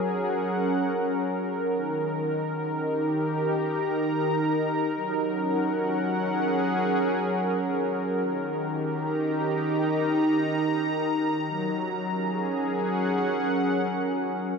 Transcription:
Already playing: F#3 C#4 G#4 A#4 F#5
1.75 D#3
2.15 D#4
2.82 G4
3.16 A#5
4.97 F#3
5.29 C#4
5.40 F#5
6.30 G#4
8.23 D#3
8.61 G4
8.90 D#4 A#5
11.48 F#3
12.01 C#4
12.18 G#4
12.79 F#5

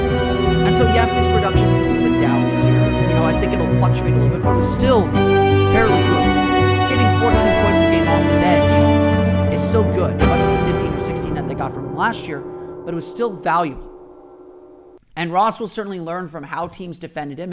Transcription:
Already playing: E1 E2 G3 B3 G4 E5 E6, sub drop
0.09 E2 G3 B3 F#4 F#5, taiko mid
0.45 E3, taiko
0.81 E2 F#6, taiko mid
1.18 E2
1.36 taiko mid
1.54 B1 B2 F#3 B3 E4 E5, taiko
1.91 B3
2.26 B3 D#4 D#5
2.62 B2
2.81 taiko
2.98 B2 F#3 B3, taiko mid
3.35 B3, taiko
3.71 B2, taiko mid
4.07 B2
4.25 taiko mid
4.43 G1 G2 D3 B3 D4, taiko
4.79 G3
5.15 G3 G4 G5
5.51 G2
5.70 taiko
5.87 G2 D3 B3 F#4 F#5, taiko mid
6.23 G3 B6, taiko
6.60 G2, taiko mid
6.96 G2
7.14 taiko mid
7.31 F#1 F#2 D3 A3 E4 E5, taiko
7.68 F#3
8.04 F#3 D4 D5
8.41 F#2
8.59 taiko
8.76 F#2 D3 A3, taiko mid
9.12 F#3, taiko
9.49 F#2, taiko mid
9.86 F#2
10.03 taiko mid
10.21 E1 E2 G3 B3 G4 G5, taiko, tam-tam, impact

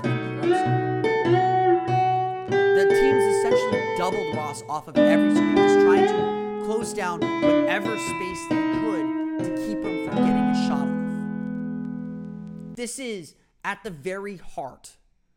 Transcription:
0.04 B2 F#3 A3 D#4
0.43 F#4
0.65 B2
1.04 A4
1.25 B2 F#4
1.73 E4
1.87 B2 F#4
2.48 A2 G4
2.90 A4
3.11 A2
3.51 B4
3.71 A2 A4
4.12 A4
4.32 A2 A4
4.95 E2 G#3 B3 D4
5.36 E4
5.56 E2 G4
5.97 G#4
6.18 E2
6.81 E2
7.22 E4
7.42 E2 D4
7.85 E4
8.07 E2
8.51 D#4
8.73 E2
9.39 F3 C4
9.84 A4
10.07 E2
10.12 G#3
10.16 B3

